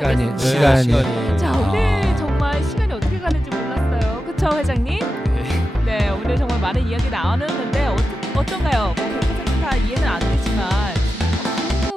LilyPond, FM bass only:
\new Staff \with { instrumentName = "FM bass" } { \clef bass \time 4/4 \key c \major \tempo 4 = 121 c,8 r16 c16 r16 d,16 r16 c,16 r8 e,8 d,8 g,,8 | c,8 c,8 d,8 c,8 g,8 c,8 r8 d,8~ | d,8 r16 d16 r16 e,16 r16 d,16 r8 c,8 e,8 a,,8 | d,8 d,8 d,8 e,8 d,8 f,8 r8 a,,8~ |
a,,8 r16 a,16 r16 c,16 r16 a,,16 r8 g,,8 c,8 e,,8 | a,,8 a,,8 a,,8 c,8 a,,8 e,8 r8 c,8 | }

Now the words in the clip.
하겠습니다. 시간이- 시간이 자, 아. 오늘 정말 시간이 어떻게 가는지 몰랐어요. 그쵸, 회장님? 네. 네, 오늘 정말 많은 이야기 나눴는데 어떠, 어떤가요? 뭐 100%다 이해는 안 되지만 어, 그런가